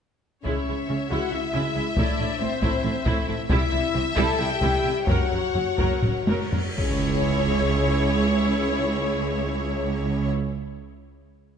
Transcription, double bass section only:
0.45 C#2
0.67 C#2
0.88 C#2
1.11 C#2
1.33 C#2
1.53 C#2
1.76 C#2
1.97 A1
2.19 A1
2.41 A1
2.62 A1
2.83 A1
3.05 A1
3.27 A1
3.50 C2
3.72 C2
3.94 C2
4.17 C2
4.40 C2
4.62 C2
4.85 C2
5.08 F#1
5.32 F#1
5.55 F#1
5.80 F#1
6.04 F#1
6.29 F#1
6.53 F#1
6.78 C#2

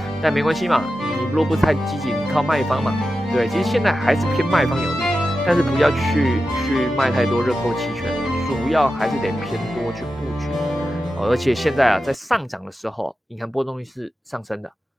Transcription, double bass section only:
0.00 G1
4.00 G1
4.50 E1
5.00 G1
5.50 E1
5.99 F1
6.49 D2
6.99 G1
7.49 A#1
7.99 F1
8.49 D2
8.99 G1
9.50 A1
10.01 D2
10.52 E2
11.04 F2
11.55 E2

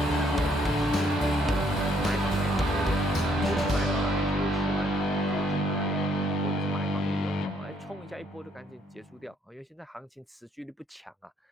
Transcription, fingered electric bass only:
0.10 D2
0.38 D2
0.65 A1
0.94 F#2
1.21 D2
1.49 G1
1.76 G1
2.04 G1
2.31 G1
2.59 D2
2.87 G1
3.15 E1
3.69 G1

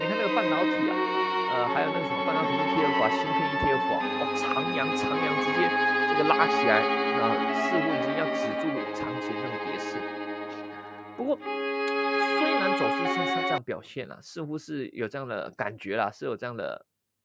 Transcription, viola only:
Already playing: D#4
0.11 D#4
0.88 F#4
1.68 C#4
4.02 C4
6.33 C#4
8.76 D#4
11.43 C#4

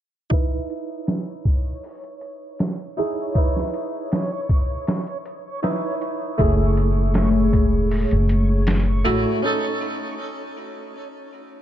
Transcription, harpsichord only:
0.30 D#4 E4 B4
2.97 D#4 E4 G#4
3.35 D#4 E4 B4
5.63 D#4 E4 B4
6.38 A3 E4 G#4
9.05 A3 E4 F#4
9.42 C#4 D#4 A4

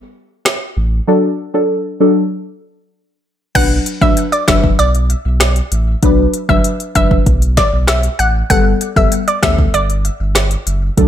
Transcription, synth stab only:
1.07 F#3 D4 A4
1.54 F#3 D4 A4
2.00 F#3 D4 A4
3.55 F#3 D4 B4
4.01 F#3 D4 B4
4.48 F#3 D4 B4
6.02 F#3 D4 B4
6.49 F#3 D4 B4
6.95 F#3 D4 B4
8.50 G3 B3 A4
8.96 G3 B3 A4
9.42 G3 B3 A4
10.97 F#3 D4 A4

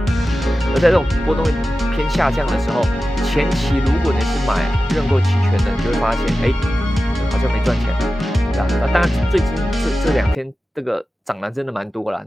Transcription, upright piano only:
0.40 F3 A#3 C#4
0.45 G#4
0.57 F3 A#3
0.63 C#4 G#4
2.46 F#3 A#3 C#4
2.51 G#4
3.16 F#3 A#3 C#4
3.21 G#4
3.32 F#3 A#3
3.38 C#4 G#4
5.92 D#3 A#3 C#4
5.96 G#4
6.08 D#3 A#3
6.14 C#4 G#4
7.99 F#3 D#4
8.03 G#4
8.67 F#3 B3 D#4
8.72 G#4
8.84 F#3
8.89 D#4 G#4
10.06 F#3 B3 D#4
10.10 G#4
10.21 F#3
10.28 D#4 G#4

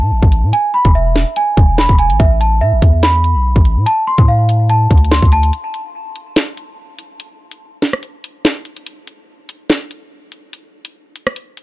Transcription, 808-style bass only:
0.02 A2
0.11 A1
0.23 A1
0.43 A2
0.85 E1
1.57 E1
1.89 E1
2.10 G#1
2.20 A1
2.61 A2
2.72 A1
2.82 E2
3.35 B1
3.56 A1
3.77 A2
4.18 A2
4.91 D2
5.22 D2

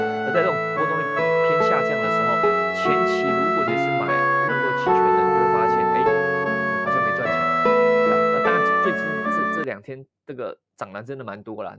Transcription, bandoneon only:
Already playing: F#5
0.34 E5
0.76 C#5
1.16 E5
3.67 F5
4.08 C#5
4.49 B4
4.88 A4
6.06 C#5
6.45 C#5
6.86 D5
7.25 E5
8.44 D5
8.84 C#5
9.24 D5

